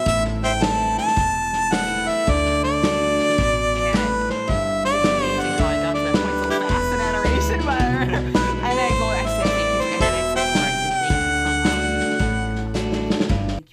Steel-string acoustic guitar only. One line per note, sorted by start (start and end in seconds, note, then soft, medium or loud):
0.06 1.13 A2 medium
0.60 1.14 E3 medium
0.60 1.14 A3 medium
0.60 1.15 C4 medium
0.60 1.15 E4 medium
1.16 2.23 E2 medium
1.71 2.25 E3 medium
1.71 2.25 A3 medium
1.71 2.25 C4 medium
1.71 2.25 E4 medium
2.27 2.81 D3 medium
2.82 3.36 D3 medium
2.82 3.36 A3 medium
2.82 3.36 D4 medium
2.82 3.37 F#4 medium
3.38 3.91 B2 medium
3.93 4.46 A2 medium
4.48 5.54 G2 medium
5.03 5.57 D3 medium
5.03 5.57 G3 medium
5.03 5.57 B3 medium
5.03 5.57 G4 medium
5.58 6.12 D3 medium
6.13 6.67 D3 medium
6.13 6.67 G3 medium
6.13 6.68 B3 medium
6.13 6.68 G4 medium
6.69 7.75 E2 medium
7.24 7.58 E3 medium
7.24 7.58 G#3 medium
7.24 7.58 B3 medium
7.24 7.58 E4 medium
7.59 7.80 B3 soft
7.59 7.79 E4 soft
7.80 8.86 B2 medium
8.34 8.88 E3 medium
8.34 8.88 G#3 medium
8.34 8.88 B3 medium
8.34 8.88 E4 medium
8.89 9.96 A2 medium
9.44 9.98 E3 medium
9.44 9.98 A3 medium
9.44 9.98 C4 medium
9.44 9.98 E4 medium
10.01 10.53 B2 medium
10.55 11.08 C3 medium
11.10 11.63 D3 medium
11.64 12.18 D3 medium
11.64 12.18 A3 medium
11.64 12.18 D4 medium
11.64 12.18 F#4 medium
12.19 13.25 A2 medium
12.74 13.27 D3 medium
12.74 13.27 A3 medium
12.74 13.28 D4 medium
12.74 13.28 F#4 medium
13.29 13.59 G2 medium